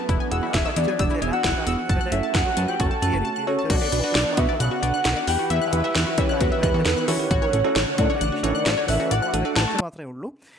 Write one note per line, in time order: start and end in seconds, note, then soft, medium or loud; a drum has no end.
0.00 0.31 B4 loud
0.09 0.19 E1 loud
0.09 1.88 E3 medium
0.09 1.88 B3 medium
0.09 1.88 D4 medium
0.09 0.19 E4 loud
0.09 3.66 F#4 medium
0.09 1.88 G#4 medium
0.09 kick loud
0.09 closed hi-hat medium
0.20 0.30 G#5 medium
0.31 0.41 E1 loud
0.31 0.43 B3 medium
0.31 0.43 E4 medium
0.31 0.43 G#4 medium
0.31 0.56 F#5 loud
0.31 0.41 E6 medium
0.31 closed hi-hat medium
0.43 0.53 E4 medium
0.54 0.64 E1 loud
0.54 0.78 E5 loud
0.54 0.64 G#5 medium
0.54 kick loud
0.54 snare loud
0.54 closed hi-hat medium
0.65 0.75 E6 medium
0.76 0.86 E2 loud
0.76 0.89 B3 medium
0.76 0.89 E4 medium
0.76 0.87 E4 medium
0.76 0.89 G#4 medium
0.76 1.23 D5 loud
0.76 closed hi-hat medium
0.88 0.98 G#5 medium
0.99 1.09 E1 medium
0.99 1.09 E6 loud
0.99 kick loud
0.99 closed hi-hat medium
1.11 1.20 E4 medium
1.22 1.31 E1 loud
1.22 1.34 B3 medium
1.22 1.34 E4 medium
1.22 1.34 G#4 medium
1.22 1.33 E5 loud
1.22 1.32 G#5 medium
1.22 closed hi-hat medium
1.33 1.75 F#5 loud
1.33 1.43 E6 medium
1.44 1.54 E1 loud
1.44 1.54 E4 medium
1.44 kick loud
1.44 snare loud
1.44 closed hi-hat medium
1.67 1.77 E1 loud
1.67 1.79 B3 medium
1.67 1.79 E4 medium
1.67 1.79 G#4 medium
1.67 1.77 E6 medium
1.67 closed hi-hat medium
1.78 2.10 F#5 loud
1.89 1.99 F#1 loud
1.89 3.68 A3 medium
1.89 3.68 C#4 medium
1.89 1.99 A5 loud
1.89 kick loud
1.89 closed hi-hat medium
2.01 2.11 F#6 medium
2.12 2.22 F#1 loud
2.12 2.24 C#4 medium
2.12 2.24 F#4 medium
2.12 2.24 A4 medium
2.12 2.33 E5 loud
2.12 closed hi-hat medium
2.23 2.33 A5 medium
2.34 2.44 F#1 loud
2.34 2.70 F#5 loud
2.34 2.44 F#6 medium
2.34 kick loud
2.34 snare loud
2.34 closed hi-hat medium
2.57 2.67 F#2 loud
2.57 2.69 C#4 medium
2.57 2.69 F#4 medium
2.57 2.69 B4 medium
2.57 2.67 A5 medium
2.57 closed hi-hat medium
2.68 2.81 G5 loud
2.68 2.78 F#6 medium
2.80 2.89 F#1 loud
2.80 2.89 F#4 loud
2.80 3.47 A5 loud
2.80 kick loud
2.80 closed hi-hat medium
2.91 3.01 A5 medium
3.02 3.12 F#1 loud
3.02 3.14 C#4 medium
3.02 3.14 F#4 medium
3.02 3.14 A4 medium
3.02 3.12 F#6 medium
3.02 closed hi-hat medium
3.14 3.23 F#1 loud
3.14 3.23 F#4 medium
3.25 3.35 A5 loud
3.36 3.46 F#6 medium
3.47 3.59 C#4 medium
3.47 3.59 F#4 medium
3.47 3.57 F#4 medium
3.47 3.59 A4 medium
3.47 3.71 C#5 medium
3.59 3.68 A5 medium
3.70 3.80 B1 loud
3.70 5.26 B3 medium
3.70 5.26 D4 medium
3.70 3.80 F#4 loud
3.70 4.39 D5 loud
3.70 9.80 F#5 medium
3.70 kick loud
3.70 closed hi-hat medium
3.70 crash loud
3.81 3.91 D5 medium
3.92 4.02 B1 loud
3.92 3.98 D4 medium
3.92 3.98 F#4 medium
3.92 3.98 B4 medium
3.92 closed hi-hat medium
4.04 4.16 D4 medium
4.04 4.16 F#4 medium
4.04 4.14 F#4 medium
4.04 4.16 B4 medium
4.15 4.25 B1 loud
4.15 4.25 D5 medium
4.15 snare loud
4.15 closed hi-hat medium
4.37 4.47 B2 loud
4.37 4.49 D4 medium
4.37 4.49 F#4 medium
4.37 4.47 F#4 medium
4.37 4.49 B4 medium
4.37 4.60 E5 loud
4.37 kick loud
4.37 closed hi-hat loud
4.49 4.59 D5 medium
4.60 4.70 B1 loud
4.60 5.29 F#5 loud
4.60 4.70 F#6 loud
4.60 closed hi-hat medium
4.71 4.81 F#4 medium
4.83 4.92 B1 loud
4.83 4.95 D4 medium
4.83 4.95 F#4 medium
4.83 4.95 B4 medium
4.83 4.92 D5 medium
4.83 closed hi-hat medium
4.94 5.04 F#6 medium
5.05 5.15 B1 loud
5.05 5.15 F#4 medium
5.05 snare loud
5.05 closed hi-hat medium
5.16 5.26 D5 medium
5.27 5.37 E2 loud
5.27 7.29 E3 medium
5.27 7.29 E4 medium
5.27 5.64 E4 medium
5.27 7.29 G4 medium
5.27 5.64 G4 medium
5.27 7.29 B4 medium
5.27 5.64 B4 medium
5.27 5.52 G5 loud
5.27 5.38 F#6 medium
5.27 open hi-hat medium
5.39 5.49 F#4 medium
5.50 5.60 E2 loud
5.50 5.60 E5 loud
5.50 6.20 E5 loud
5.50 closed hi-hat medium
5.62 5.71 F#6 medium
5.73 5.82 E2 loud
5.73 5.79 E4 medium
5.73 5.79 G4 medium
5.73 5.79 B4 medium
5.73 closed hi-hat medium
5.84 5.96 E4 medium
5.84 5.96 G4 medium
5.84 5.96 B4 medium
5.84 5.94 E5 medium
5.95 6.05 E2 loud
5.95 6.05 F#6 medium
5.95 snare loud
5.95 closed hi-hat medium
6.07 6.17 F#4 medium
6.18 6.28 E3 loud
6.18 6.30 E4 medium
6.18 6.30 G4 medium
6.18 6.30 B4 medium
6.18 6.40 C#5 medium
6.18 6.28 E5 medium
6.18 kick loud
6.18 closed hi-hat loud
6.29 6.39 F#6 medium
6.41 6.50 E2 loud
6.41 6.50 F#4 loud
6.41 6.83 B4 medium
6.41 kick medium
6.41 closed hi-hat medium
6.52 6.62 E5 medium
6.63 6.73 E2 loud
6.63 6.75 E4 medium
6.63 6.75 G4 medium
6.63 6.75 B4 medium
6.63 6.73 F#6 medium
6.63 kick loud
6.63 closed hi-hat medium
6.74 6.84 E2 loud
6.74 6.84 F#4 medium
6.85 6.95 E2 medium
6.85 7.07 B4 loud
6.85 snare loud
6.85 closed hi-hat medium
6.97 7.07 F#6 medium
7.08 7.18 E3 loud
7.08 7.14 E4 medium
7.08 7.18 F#4 medium
7.08 7.14 G4 medium
7.08 7.14 A4 medium
7.08 8.00 C#5 loud
7.08 open hi-hat medium
7.19 7.31 E4 medium
7.19 7.31 G4 medium
7.19 7.31 B4 medium
7.31 7.40 A1 loud
7.31 9.09 C#3 medium
7.31 9.80 A3 medium
7.31 7.41 F#4 loud
7.31 kick loud
7.31 closed hi-hat medium
7.42 7.52 C#5 medium
7.53 7.63 A1 loud
7.53 7.59 C#4 medium
7.53 7.59 E4 medium
7.53 7.59 A4 medium
7.53 closed hi-hat medium
7.64 7.76 C#4 medium
7.64 7.77 E4 medium
7.64 7.74 F#4 medium
7.64 7.76 A4 medium
7.76 7.85 A1 loud
7.76 7.86 C#5 medium
7.76 snare loud
7.76 closed hi-hat medium
7.98 8.08 A2 loud
7.98 8.10 C#4 medium
7.98 8.10 E4 medium
7.98 8.08 F#4 medium
7.98 8.10 A4 medium
7.98 8.90 D5 loud
7.98 kick loud
7.98 closed hi-hat loud
8.10 8.20 C#5 medium
8.21 8.31 A1 loud
8.21 8.31 F#6 loud
8.21 closed hi-hat medium
8.32 8.42 F#4 medium
8.44 8.53 A1 loud
8.44 8.55 C#4 medium
8.44 8.55 E4 medium
8.44 8.55 A4 medium
8.44 8.53 C#5 medium
8.44 closed hi-hat medium
8.55 8.65 F#6 medium
8.66 8.76 A1 loud
8.66 8.76 F#4 medium
8.66 snare loud
8.66 closed hi-hat medium
8.77 8.87 C#5 medium
8.88 8.98 A1 loud
8.88 8.95 C#4 medium
8.88 8.95 E4 medium
8.88 8.95 A4 medium
8.88 9.13 E5 loud
8.88 8.98 F#6 medium
8.88 open hi-hat medium
9.00 9.11 C#4 medium
9.00 9.11 E4 medium
9.00 9.10 F#4 medium
9.00 9.11 A4 medium
9.11 9.21 A1 loud
9.11 9.80 D4 medium
9.11 9.21 D5 loud
9.11 9.56 F#5 loud
9.11 closed hi-hat medium
9.22 9.32 F#6 medium
9.34 9.43 A1 loud
9.34 9.40 D4 medium
9.34 9.40 F#4 medium
9.34 9.40 A4 medium
9.34 closed hi-hat medium
9.45 9.57 D4 medium
9.45 9.57 F#4 medium
9.45 9.57 A4 medium
9.45 9.55 D5 medium
9.56 9.66 A1 loud
9.56 9.80 A5 loud
9.56 9.66 F#6 medium
9.56 snare loud
9.56 closed hi-hat medium
9.68 9.77 F#4 medium